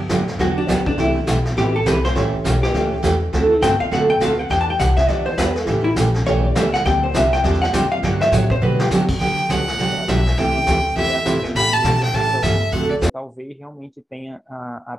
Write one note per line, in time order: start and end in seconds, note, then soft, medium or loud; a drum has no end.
0.09 0.38 F#2 medium
0.09 0.21 D3 medium
0.09 0.21 F#3 medium
0.09 0.21 B3 medium
0.09 0.21 D4 medium
0.09 0.21 G4 medium
0.09 kick soft
0.09 snare medium
0.09 hi-hat pedal medium
0.28 snare soft
0.39 0.67 E2 medium
0.39 0.59 D3 medium
0.39 0.59 F#3 medium
0.39 0.59 B3 medium
0.39 0.59 D4 medium
0.39 0.57 F#4 medium
0.39 0.59 G4 medium
0.39 brush sweep medium
0.39 kick soft
0.39 snare soft
0.58 0.68 D4 medium
0.68 0.97 D2 medium
0.68 0.79 D3 medium
0.68 0.79 F#3 medium
0.68 0.80 B3 loud
0.68 0.87 B3 medium
0.68 0.80 D4 medium
0.68 0.80 G4 medium
0.68 kick soft
0.68 snare medium
0.68 hi-hat pedal medium
0.86 0.98 D4 medium
0.86 kick medium
0.98 1.26 C2 medium
0.98 1.18 C3 medium
0.98 1.18 E3 medium
0.98 1.18 A3 medium
0.98 1.18 E4 medium
0.98 1.10 E4 medium
0.98 1.18 G4 medium
0.98 brush sweep soft
0.98 kick soft
0.98 snare soft
1.27 1.56 B1 medium
1.27 1.38 C3 medium
1.27 1.38 E3 medium
1.27 1.38 A3 medium
1.27 1.39 E4 medium
1.27 1.39 G4 medium
1.27 kick soft
1.27 snare medium
1.27 hi-hat pedal medium
1.45 snare soft
1.57 1.85 A1 medium
1.57 1.76 C3 medium
1.57 1.77 E3 medium
1.57 1.77 A3 medium
1.57 1.77 E4 medium
1.57 1.75 G4 medium
1.57 1.77 G4 medium
1.57 brush sweep soft
1.57 kick soft
1.57 snare soft
1.76 1.87 A4 medium
1.86 2.14 C2 loud
1.86 1.97 C3 medium
1.86 1.97 E3 medium
1.86 1.97 A3 medium
1.86 1.97 E4 medium
1.86 1.97 G4 medium
1.86 2.04 B4 medium
1.86 kick soft
1.86 snare medium
1.86 hi-hat pedal medium
2.04 2.17 C5 loud
2.04 snare soft
2.15 2.32 A1 medium
2.15 2.35 C#3 medium
2.15 2.35 E3 medium
2.15 2.35 A3 medium
2.15 2.35 C#4 medium
2.15 2.36 G4 medium
2.15 2.63 C#5 medium
2.15 brush sweep medium
2.15 kick soft
2.15 snare medium
2.34 muted upright bass stroke soft
2.44 2.73 B1 loud
2.44 2.56 C#3 medium
2.44 2.56 E3 medium
2.44 2.56 A3 medium
2.44 2.56 C#4 medium
2.44 2.56 G4 medium
2.44 kick soft
2.44 snare medium
2.44 hi-hat pedal medium
2.63 3.01 G4 medium
2.63 snare soft
2.74 2.94 C#3 medium
2.74 2.94 E3 medium
2.74 2.94 A3 medium
2.74 2.94 C#4 medium
2.74 2.95 G4 medium
2.74 brush sweep medium
2.74 kick soft
2.74 snare soft
3.03 3.32 E2 medium
3.03 3.14 C#3 medium
3.03 3.14 E3 medium
3.03 3.14 A3 medium
3.03 3.15 C#4 medium
3.03 3.15 G4 medium
3.03 kick soft
3.03 snare medium
3.03 hi-hat pedal medium
3.33 3.61 D2 medium
3.33 3.53 D3 medium
3.33 3.53 A3 medium
3.33 3.53 C4 medium
3.33 3.53 F#4 medium
3.33 3.53 A4 medium
3.33 brush sweep soft
3.33 kick soft
3.33 snare soft
3.62 3.79 G2 medium
3.62 3.73 D3 medium
3.62 3.73 A3 medium
3.62 3.73 C4 medium
3.62 3.73 F#4 medium
3.62 3.74 A4 medium
3.62 3.80 G5 loud
3.62 kick soft
3.62 snare medium
3.62 hi-hat pedal medium
3.80 3.91 F5 loud
3.80 muted upright bass stroke soft
3.91 4.20 F#2 medium
3.91 4.11 D3 medium
3.91 4.11 A3 medium
3.91 4.12 C4 medium
3.91 4.12 F#4 medium
3.91 4.12 A4 medium
3.91 4.09 F#5 medium
3.91 brush sweep medium
3.91 kick soft
3.91 snare soft
4.10 4.21 G5 loud
4.20 4.49 D2 medium
4.20 4.32 D3 medium
4.20 4.32 A3 medium
4.20 4.32 C4 medium
4.20 4.32 F#4 medium
4.20 4.32 A4 loud
4.20 4.39 F5 medium
4.20 kick soft
4.20 snare medium
4.20 hi-hat pedal medium
4.39 4.50 F#5 medium
4.50 4.79 E2 medium
4.50 4.70 E3 medium
4.50 4.70 B3 medium
4.50 4.70 D4 medium
4.50 4.70 G4 medium
4.50 4.60 G5 loud
4.50 brush sweep soft
4.50 kick soft
4.50 snare soft
4.61 4.70 A5 loud
4.70 4.79 G5 medium
4.79 5.08 C2 loud
4.79 4.90 E3 medium
4.79 4.91 B3 medium
4.79 4.91 D4 medium
4.79 4.91 G4 medium
4.79 4.97 F#5 medium
4.79 kick soft
4.79 snare medium
4.79 hi-hat pedal medium
4.97 5.09 E5 loud
4.97 kick medium
4.97 snare soft
5.08 5.37 D2 medium
5.08 5.29 E3 medium
5.08 5.29 B3 medium
5.08 5.29 D4 medium
5.08 5.29 G4 medium
5.08 5.25 D5 medium
5.08 brush sweep soft
5.08 kick soft
5.08 snare soft
5.26 5.37 C5 medium
5.38 5.66 E2 medium
5.38 5.49 E3 medium
5.38 5.49 B3 medium
5.38 5.49 D4 medium
5.38 5.50 G4 medium
5.38 5.55 B4 medium
5.38 kick soft
5.38 snare medium
5.38 hi-hat pedal medium
5.55 5.68 A4 loud
5.55 snare soft
5.67 5.96 A1 medium
5.67 5.87 C#3 medium
5.67 5.87 E3 medium
5.67 5.87 A3 medium
5.67 5.87 C#4 medium
5.67 5.85 G4 medium
5.67 5.88 G4 medium
5.67 brush sweep medium
5.67 kick soft
5.67 snare medium
5.84 5.92 E4 medium
5.96 6.25 A#1 loud
5.96 6.08 C#3 medium
5.96 6.08 E3 medium
5.96 6.08 A3 medium
5.96 6.08 C#4 medium
5.96 6.08 G4 medium
5.96 kick soft
5.96 snare medium
5.96 hi-hat pedal medium
6.14 snare soft
6.26 6.55 B1 medium
6.26 6.46 C#3 medium
6.26 6.46 E3 medium
6.26 6.46 A3 medium
6.26 6.46 C#4 medium
6.26 6.46 G4 medium
6.26 6.44 C#5 loud
6.26 brush sweep soft
6.26 kick soft
6.26 snare soft
6.44 6.57 D5 loud
6.55 6.84 C#2 loud
6.55 6.67 C#3 medium
6.55 6.67 E3 medium
6.55 6.67 A3 medium
6.55 6.67 C#4 medium
6.55 6.67 G4 loud
6.55 6.74 E5 medium
6.55 kick soft
6.55 snare medium
6.55 hi-hat pedal medium
6.74 6.85 F#5 loud
6.74 snare soft
6.85 7.14 D2 loud
6.85 7.05 D3 medium
6.85 7.05 G3 medium
6.85 7.05 C4 medium
6.85 7.05 D4 medium
6.85 7.05 G4 medium
6.85 7.03 G5 loud
6.85 brush sweep medium
6.85 kick soft
6.85 snare medium
7.04 7.14 C5 medium
7.14 7.43 C2 medium
7.14 7.25 D3 medium
7.14 7.25 G3 medium
7.14 7.26 C4 medium
7.14 7.26 D4 medium
7.14 7.26 G4 medium
7.14 7.33 E5 medium
7.14 kick soft
7.14 snare medium
7.14 hi-hat pedal medium
7.33 7.45 G5 loud
7.33 snare soft
7.44 7.72 E2 medium
7.44 7.64 D3 medium
7.44 7.64 G3 medium
7.44 7.64 C4 medium
7.44 7.64 D4 medium
7.44 7.64 G4 medium
7.44 7.61 A5 loud
7.44 brush sweep medium
7.44 kick soft
7.44 snare soft
7.53 snare soft
7.62 7.74 F#5 loud
7.62 snare medium
7.73 8.02 F#2 medium
7.73 7.84 D3 medium
7.73 7.85 G3 medium
7.73 7.85 C4 medium
7.73 7.85 D4 medium
7.73 7.85 G4 medium
7.73 7.91 G5 loud
7.73 kick soft
7.73 snare medium
7.73 hi-hat pedal medium
7.92 8.05 F5 loud
8.03 8.31 G2 medium
8.03 8.22 D3 medium
8.03 8.23 F#3 medium
8.03 8.23 B3 medium
8.03 8.23 D4 medium
8.03 8.23 G4 medium
8.03 8.21 F#5 loud
8.03 brush sweep soft
8.03 kick soft
8.03 snare soft
8.21 8.35 E5 loud
8.21 snare medium
8.32 8.60 A2 loud
8.32 8.43 D3 medium
8.32 8.43 F#3 medium
8.32 8.43 B3 medium
8.32 8.43 D4 medium
8.32 8.44 G4 medium
8.32 8.51 C#5 loud
8.32 kick soft
8.32 snare medium
8.32 hi-hat pedal medium
8.50 8.62 C5 loud
8.50 kick medium
8.61 8.89 B2 medium
8.61 8.81 D3 medium
8.61 8.81 F#3 medium
8.61 8.81 B3 medium
8.61 8.81 D4 medium
8.61 8.82 G4 medium
8.61 8.80 B4 loud
8.79 8.87 G4 loud
8.79 snare medium
8.90 9.19 F#2 loud
8.90 9.02 D3 medium
8.90 9.02 F#3 medium
8.90 9.02 B3 medium
8.90 9.02 D4 loud
8.90 9.03 G4 medium
8.90 snare medium
8.90 hi-hat pedal medium
9.09 kick medium
9.09 crash medium
9.20 9.49 D2 medium
9.20 9.40 D3 medium
9.20 9.40 F#3 medium
9.20 9.40 B3 medium
9.20 9.40 D4 medium
9.20 9.40 G4 medium
9.20 9.52 G5 medium
9.20 brush sweep soft
9.20 kick soft
9.20 snare soft
9.49 9.78 C#2 medium
9.49 9.60 D3 medium
9.49 9.60 F#3 medium
9.49 9.61 B3 medium
9.49 9.61 D4 medium
9.49 9.61 G4 medium
9.49 10.11 F#5 medium
9.49 kick soft
9.49 snare medium
9.49 hi-hat pedal soft
9.67 snare soft
9.79 9.95 C2 medium
9.79 9.99 D3 medium
9.79 9.99 F#3 medium
9.79 9.99 B3 medium
9.79 9.99 D4 medium
9.79 9.99 G4 medium
9.79 brush sweep soft
9.79 kick soft
9.79 snare soft
9.96 muted upright bass stroke soft
10.08 10.37 B1 loud
10.08 10.19 D3 medium
10.08 10.19 F#3 medium
10.08 10.19 B3 medium
10.08 10.20 D4 medium
10.08 10.20 G4 medium
10.08 10.39 E5 medium
10.08 kick soft
10.08 snare medium
10.08 hi-hat pedal soft
10.26 snare soft
10.37 10.66 C2 medium
10.37 10.57 C3 medium
10.37 10.58 E3 medium
10.37 10.58 A3 medium
10.37 10.58 E4 medium
10.37 10.58 G4 medium
10.37 10.96 G5 loud
10.37 brush sweep soft
10.37 kick soft
10.37 snare soft
10.66 10.95 D2 loud
10.66 10.78 C3 medium
10.66 10.78 E3 medium
10.66 10.78 A3 medium
10.66 10.78 E4 medium
10.66 10.78 G4 medium
10.66 kick soft
10.66 snare medium
10.66 hi-hat pedal soft
10.96 11.25 E2 medium
10.96 11.16 C3 medium
10.96 11.16 E3 medium
10.96 11.16 A3 medium
10.96 11.16 E4 medium
10.96 11.17 G4 medium
10.96 11.41 E5 loud
10.96 brush sweep soft
10.96 kick soft
10.96 snare soft
11.25 11.42 G2 medium
11.25 11.37 C3 medium
11.25 11.37 E3 medium
11.25 11.37 A3 medium
11.25 11.37 E4 medium
11.25 11.37 G4 medium
11.25 kick soft
11.25 snare medium
11.25 hi-hat pedal medium
11.44 muted upright bass stroke soft
11.44 snare soft
11.55 11.83 A2 medium
11.55 11.75 C#3 medium
11.55 11.75 E3 medium
11.55 11.75 A3 medium
11.55 11.75 C#4 medium
11.55 11.76 G4 medium
11.55 11.75 B5 loud
11.55 brush sweep soft
11.55 kick soft
11.55 snare soft
11.73 12.03 A5 loud
11.84 12.13 B2 medium
11.84 11.95 C#3 medium
11.84 11.95 E3 medium
11.84 11.96 A3 medium
11.84 11.96 C#4 medium
11.84 11.96 G4 medium
11.84 kick soft
11.84 snare medium
11.84 hi-hat pedal medium
12.02 12.16 G5 loud
12.02 snare soft
12.13 12.42 A2 medium
12.13 12.33 C#3 medium
12.13 12.34 E3 medium
12.13 12.34 A3 medium
12.13 12.34 C#4 medium
12.13 12.34 G4 medium
12.13 12.45 A5 loud
12.13 brush sweep medium
12.13 kick soft
12.13 snare soft
12.43 12.71 G2 medium
12.43 12.54 C#3 medium
12.43 12.54 E3 medium
12.43 12.54 A3 medium
12.43 12.54 C#4 medium
12.43 12.54 G4 medium
12.43 12.74 E5 medium
12.43 kick soft
12.43 snare medium
12.43 hi-hat pedal medium
12.72 12.89 F#2 medium
12.72 12.92 D3 medium
12.72 12.92 A3 medium
12.72 12.92 C4 medium
12.72 12.93 F#4 medium
12.72 12.93 A4 medium
12.72 12.89 F#5 medium
12.72 brush sweep soft
12.72 kick soft
12.72 snare soft
12.90 12.95 D5 medium
12.90 muted upright bass stroke soft
13.01 13.10 E2 medium
13.01 13.10 D3 medium
13.01 13.10 A3 medium
13.01 13.10 C4 medium
13.01 13.10 F#4 medium
13.01 13.10 A4 medium
13.01 13.10 D5 medium
13.01 kick soft
13.01 snare medium
13.01 hi-hat pedal medium